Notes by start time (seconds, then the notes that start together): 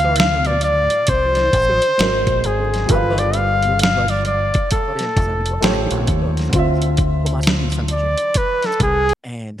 Already playing: D2 D3 C4 F4 F5
0.16 F5, closed hi-hat
0.20 snare
0.45 D5, closed hi-hat
0.61 D5, closed hi-hat
0.90 closed hi-hat
1.07 C2 C5, kick, closed hi-hat
1.35 snare, closed hi-hat
1.53 A1, kick, closed hi-hat
1.82 closed hi-hat
1.97 G#1 G#3 F#4 A#4, snare, closed hi-hat
2.02 C5
2.27 A#1, kick, closed hi-hat
2.44 G#1 G#4, closed hi-hat
2.74 snare, closed hi-hat
2.86 G3 F4, kick, closed hi-hat
2.90 G1 A4 B4
2.95 F5
3.18 D5, closed hi-hat
3.33 F5, closed hi-hat
3.62 closed hi-hat
3.79 F5, closed hi-hat
3.83 snare
4.08 D5, closed hi-hat
4.25 D5, closed hi-hat
4.54 kick, closed hi-hat
4.71 A4, kick, closed hi-hat
4.99 snare, closed hi-hat
5.17 F1, kick, closed hi-hat
5.46 closed hi-hat
5.61 A1 A3 F4 G4 C5, snare, closed hi-hat
5.65 C#5
5.91 A#1, closed hi-hat
6.07 D#2, kick, closed hi-hat
6.37 snare, closed hi-hat
6.49 D3 C4, kick, closed hi-hat
6.54 D2 F4
6.59 E5
6.82 closed hi-hat
6.97 kick, closed hi-hat
7.26 closed hi-hat
7.43 closed hi-hat
7.47 snare
7.72 closed hi-hat
7.88 D5, closed hi-hat
8.18 closed hi-hat
8.34 B4, kick, closed hi-hat
8.63 A4, snare, closed hi-hat
8.80 C2 G#4, kick, closed hi-hat
9.09 closed hi-hat